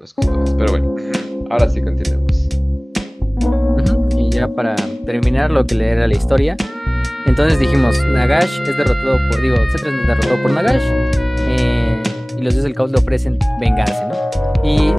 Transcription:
0.18 G#3 C#4
0.22 C#2 F4, kick, closed hi-hat
0.27 C5
0.46 closed hi-hat
0.68 closed hi-hat
1.14 finger snap, snare, closed hi-hat
1.41 muted fingered electric bass stroke
1.59 C2, kick, closed hi-hat
2.05 C#2, closed hi-hat
2.29 kick
2.51 C#2, closed hi-hat
2.95 finger snap, muted fingered electric bass stroke, snare, closed hi-hat
3.21 G#1
3.37 A#3 B3, closed hi-hat
3.43 B1 D#4 B4
3.52 C#5
3.86 kick, closed hi-hat
4.11 closed hi-hat
4.32 closed hi-hat
4.77 finger snap, snare, closed hi-hat
5.03 muted fingered electric bass stroke
5.23 B1, kick, closed hi-hat
5.69 A#1, closed hi-hat
6.13 B1, kick, closed hi-hat
6.38 kick
6.59 A#4, finger snap, muted fingered electric bass stroke, snare, closed hi-hat
6.86 B1
7.05 closed hi-hat
7.28 B1, kick
7.46 C#3 G#3 D5, kick
7.50 C#2 F4 C5 D#5, closed hi-hat
7.75 snare, closed hi-hat
7.95 closed hi-hat
7.99 F5
8.41 finger snap, snare, closed hi-hat
8.65 closed hi-hat
8.86 muted fingered electric bass stroke, kick, closed hi-hat
9.13 C#2
9.32 C2 D#5, closed hi-hat
9.56 kick
9.78 closed hi-hat
9.83 C#5
10.04 C#2
10.21 C#3 G#3 F4, finger snap, snare, closed hi-hat
10.25 C5
10.48 A#4, snare
10.66 A#2 B2 C#4, closed hi-hat
10.70 B1 C#5
10.75 D#4
11.13 B4, kick, closed hi-hat
11.37 snare, closed hi-hat
11.58 closed hi-hat
12.05 finger snap, snare, closed hi-hat
12.29 closed hi-hat
12.50 kick, closed hi-hat
12.96 B1, kick, closed hi-hat
13.41 G#5, kick, closed hi-hat
13.66 B1 F#5, kick
13.86 D#5, finger snap, snare, closed hi-hat
14.10 C#5, snare
14.32 F#1 B4, closed hi-hat
14.55 A#4, kick
14.76 G#1 G#3 F4 A#4, kick, closed hi-hat
14.80 C5

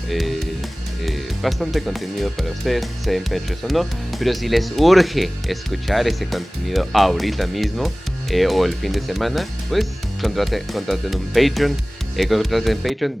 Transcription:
0.00 A#1
0.20 C3, kick, snare, ride
0.41 A#1, kick, ride
0.55 C2
0.64 snare, ride
0.76 A#1
0.86 snare, ride
1.08 C2, kick, snare, ride
1.30 G2, kick, snare, ride
1.52 A#1, kick, ride
1.74 G1, kick, snare, ride
1.95 snare, ride
2.17 A#1, snare, ride
2.39 G1, kick, ride
2.60 A#1, ride
2.73 A#1
2.82 A#1, snare, ride
3.04 kick, ride
3.26 G1, kick, snare, ride
3.48 kick, ride
3.70 A#1, kick, ride
3.91 A#1, kick, ride
4.13 snare, ride
4.35 G1, ride
4.56 A#2, kick, ride
4.78 G1, kick, snare, ride
4.90 A#1
5.00 snare, ride
5.11 G1
5.21 ride
5.44 A#1, kick, snare, ride
5.66 B1, kick, ride
5.88 C2, kick, crash
6.10 A#1, kick, ride
6.32 snare, ride
6.54 C2, ride
6.76 A#1, kick, snare, ride
6.97 C2, snare, ride
7.08 C2
7.19 C2, snare, ride
7.41 kick, snare, ride
7.63 A#1, kick, ride
7.85 kick, snare, ride
8.06 C3, kick, ride
8.28 C2, kick, ride
8.50 snare, ride
8.71 A#1, ride
8.94 C3, kick, snare, ride
9.16 A#1, kick, ride
9.26 C2
9.38 snare, ride
9.48 A#1
9.59 snare, ride
9.81 C2, kick, ride
10.03 G2, kick, snare, ride
10.24 A#1, kick, ride
10.47 G1, kick, snare, ride
10.69 snare, ride
10.91 A#1, ride
11.12 G1, kick, snare, ride
11.34 A#1, ride
11.46 A#1
11.57 A#1, snare, ride
11.79 kick, ride
12.01 C2, kick, ride
12.22 kick, ride
12.45 F1, kick, ride
12.67 F1, kick, snare, ride

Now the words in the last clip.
eh, bastante contenido para ustedes, sean Patreons o no. Pero si les urge escuchar ese contenido ahorita mismo o el fin de semana, pues contraten un Patreon eh, en Patreon